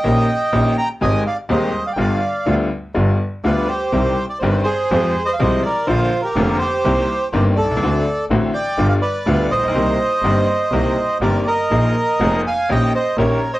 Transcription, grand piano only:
X:1
M:4/4
L:1/16
Q:1/4=124
K:Cm
V:1 name="Grand piano" clef=bass
[B,,,B,,E,B,_DG]2 z2 [B,,,B,,E,B,DG]2 z2 [A,,,A,,E,A,CG]2 z2 [E,,,E,,E,A,CG]2 z2 | [G,,,G,,D,G,=B,F]2 z2 [D,,D,G,B,F]2 z2 [G,,,G,,D,G,B,F]2 z2 [D,,D,G,B,F]2 z2 | [C,,C,E,G,CG]2 z2 [G,,,G,,E,G,CG]2 z2 [F,,F,A,CG]2 z2 [C,,C,F,A,CG]2 z2 | [B,,,B,,D,F,B,F]2 z2 [F,,,F,,D,F,B,F]2 z2 [C,,C,E,B,CG]2 z2 [G,,,G,,E,B,CG]2 z/2 =B,,,/2 C,,/2 _D,,/2 |
[D,,D,=A,C^F]2 z2 [=A,,,=A,,D,A,CF]2 z2 [G,,,G,,D,G,=B,=F]2 z2 [D,,D,G,B,F]2 z/2 A,,,/2 _B,,,/2 =B,,,/2 | [C,,C,E,B,CG]2 z2 [G,,,G,,E,B,CG]2 z2 [C,,C,E,B,CG]2 z2 [G,,,G,,E,B,CG]2 z2 | [B,,,B,,F,B,EA]2 z2 [F,,,F,,F,B,EA]2 z2 [B,,,B,,E,B,_DG]2 z2 [B,,,B,,E,B,DG]2 z2 |]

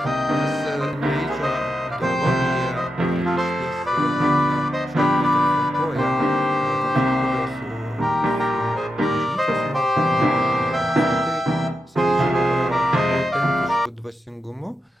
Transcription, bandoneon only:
X:1
M:4/4
L:1/16
Q:1/4=121
K:Cm
V:1 name="Bandoneon"
[eg]6 [ce]2 z2 [Ac] [ce]4 [df] | [cg]6 [ce]2 z2 [F=A] [Ac]4 [=Bd]- | [=Bd]6 [ce]2 [GB]2 [Bd]4 [Bd]2 | [Gc]12 z4 |
[K:Eb] [GB]3 [GB]3 [Ac]2 [Bd]3 [ce]3 [Gc]2- | [Gc]6 [=eg]8 z2 | [Ac]3 [Ac]3 [Bd]2 [ce]3 [df]3 [Bd]2 |]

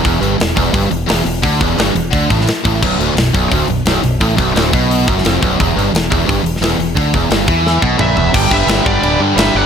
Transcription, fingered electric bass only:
X:1
M:4/4
L:1/8
Q:1/4=174
K:Edor
V:1 name="Fingered electric bass" clef=bass
E,,, G,,, E,,, E,,, G,,, E,,, E,,, E,,, | D,, E,,, G,,, E,,, D,, A,,, z A,,, | B,,,, D,,, B,,,, B,,,, D,,, B,,,, B,,,, B,,,, | A,,, B,,,, D,,, B,,,2 F,,, ^E,,, B,,,, |
E,,, G,,, E,,, E,,, G,,, E,,, E,,, E,,, | D,, E,,, G,,, E,,2 B,,, ^A,,, E,,, | G,,, G,,, G,,, G,,, D,,, G,, G,,, G,,, |]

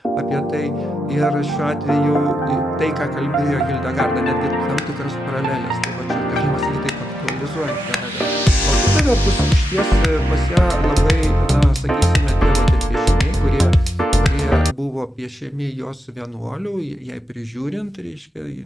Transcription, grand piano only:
X:1
M:4/4
L:1/8
Q:1/4=114
K:Gm
V:1 name="Grand piano"
[B,DFG]3 z4 [B,DFA] | [CEFA]3 z4 [F,A,B,DF]- | [F,A,B,DF]2 z4 z [B,DEG]- | [B,DEG]2 z4 z [B,DEG] |
[B,DFG] [B,DFG]3 z [B,DFG]2 z | [CEFA] [CEFA]3 z [CEFA]2 [B,DFA]- | [B,DFA] [B,DFA]3 z [B,DFA]2 [B,DEG] |]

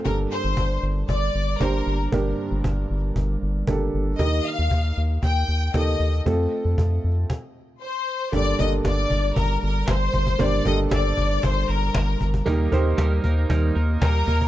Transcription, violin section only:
X:1
M:4/4
L:1/16
Q:1/4=116
K:Gm
V:1 name="Violin section"
B2 c4 z2 d4 B3 z | z16 | e2 f4 z2 g4 e3 z | z12 c4 |
d2 e2 d4 B2 B2 c4 | d2 e2 d4 c2 B4 z2 | z12 B4 |]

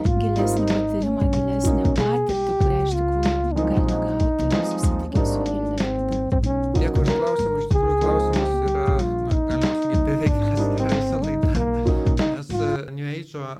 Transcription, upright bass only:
X:1
M:4/4
L:1/16
Q:"Swing 16ths" 1/4=94
K:Dblyd
V:1 name="Upright bass" clef=bass
A,,,6- A,,, G,,, _C,,3 C,, _C,2 C,,2 | D,,6- D,, B,,,4 C,, z2 E,,2 | A,,,6- A,,, G,,, _C,,3 D,, z2 A,,,2 | D,,6- D,, B,,,4 C,, z2 E,,2 |
A,,,6- A,,, G,,, _C,,3 C,, z2 A,,,2 |]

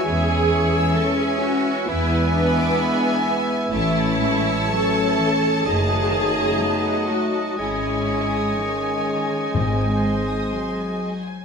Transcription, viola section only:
X:1
M:4/4
L:1/16
Q:1/4=62
K:G#phr
V:1 name="Viola section"
G4 A G F2 E2 =D4 z2 | E4 A4 G6 F2 | E4 D8- D2 z2 |]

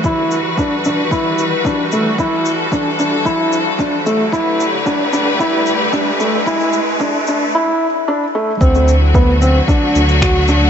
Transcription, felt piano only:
X:1
M:4/4
L:1/8
Q:1/4=112
K:Em
V:1 name="Felt piano"
E2 D D E2 D A, | E2 D D E2 D A, | E2 D D E2 D A, | E2 D D E2 D A, |
C2 B, C D2 F D |]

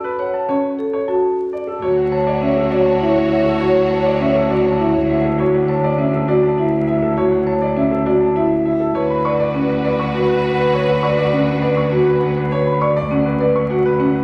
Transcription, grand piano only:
X:1
M:3/4
L:1/16
Q:1/4=101
K:D
V:1 name="Grand piano"
B f a c z2 c a z2 d A | c f a d e A d a e z e A | c f a d e A d a e z e A | c f a d e A d a e z e A |
c f a d e A d a e z e A | c b c' d f B d c' f B f B | c b c' d f B d c' f B f B | c b c' d f B d c' f B f B |]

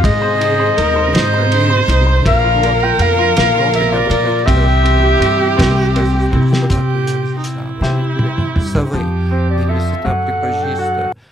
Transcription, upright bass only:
X:1
M:6/8
L:1/16
Q:3/8=54
K:Cmix
V:1 name="Upright bass" clef=bass
_A,,4 _E,,2 A,,4 C,,2 | B,,,4 F,,2 B,,,4 B,,2 | C,,4 G,,2 C,,4 C,2 | C,6 C,4 G,, z |
F,,6 ^F,,6 |]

